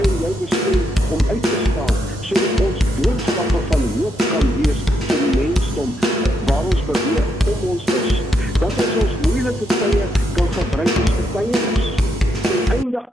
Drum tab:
HH |o---o---o---o---|o---o---o---o---|o---o---o---o---|o---o---o---o---|
SD |----o-------o---|----o------oo---|----o------oo---|----o-------o---|
FT |----------------|----------------|----------------|----------------|
BD |o-----o-o-o---o-|o-----o-o-o---o-|o-----o-o-o---o-|o-----o-o-o---o-|

HH |o---o---o---o---|o---o---o-------|o---o---o---o---|
SD |----o------oo---|----o------o--o-|----o------oo---|
FT |----------------|---------------o|----------------|
BD |o-----o-o-o---o-|o-----o-o-o-oo--|o-----o-o-o---o-|